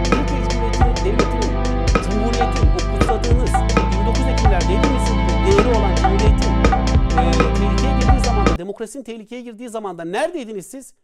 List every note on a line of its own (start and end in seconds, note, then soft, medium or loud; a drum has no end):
0.00 3.30 G1 medium
0.00 3.27 F3 medium
0.00 3.27 B3 medium
0.00 8.56 E4 medium
0.00 1.45 A4 medium
0.05 closed hi-hat medium
0.12 cross-stick loud
0.28 closed hi-hat soft
0.50 closed hi-hat medium
0.73 closed hi-hat soft
0.81 kick loud
0.81 low woodblock medium
0.96 closed hi-hat medium
1.19 cross-stick loud
1.19 closed hi-hat soft
1.42 closed hi-hat medium
1.50 3.30 G4 medium
1.65 closed hi-hat soft
1.87 kick medium
1.87 closed hi-hat medium
1.95 cross-stick loud
2.11 closed hi-hat soft
2.33 closed hi-hat medium
2.41 low woodblock medium
2.56 closed hi-hat soft
2.63 kick loud
2.79 closed hi-hat medium
3.01 kick medium
3.01 cross-stick loud
3.01 closed hi-hat soft
3.09 low woodblock medium
3.24 closed hi-hat medium
3.31 8.56 A1 medium
3.31 8.56 G3 medium
3.31 8.56 C4 medium
3.31 6.91 A4 medium
3.31 kick loud
3.46 closed hi-hat soft
3.54 low woodblock medium
3.69 closed hi-hat soft
3.77 cross-stick loud
3.92 closed hi-hat soft
4.15 closed hi-hat soft
4.38 closed hi-hat soft
4.45 kick loud
4.45 low woodblock medium
4.61 closed hi-hat medium
4.83 cross-stick loud
4.83 closed hi-hat soft
5.06 closed hi-hat soft
5.29 closed hi-hat soft
5.51 kick medium
5.51 closed hi-hat medium
5.58 cross-stick loud
5.74 closed hi-hat soft
5.97 closed hi-hat soft
6.04 low woodblock medium
6.19 closed hi-hat soft
6.27 kick loud
6.42 closed hi-hat soft
6.65 kick medium
6.65 cross-stick medium
6.65 closed hi-hat soft
6.72 low woodblock medium
6.87 closed hi-hat soft
6.95 8.56 G4 medium
6.95 kick loud
7.10 closed hi-hat soft
7.18 low woodblock medium
7.33 closed hi-hat medium
7.40 cross-stick loud
7.55 closed hi-hat soft
7.78 closed hi-hat medium
8.01 closed hi-hat soft
8.08 kick loud
8.08 low woodblock medium
8.24 closed hi-hat medium
8.46 cross-stick medium
8.46 closed hi-hat soft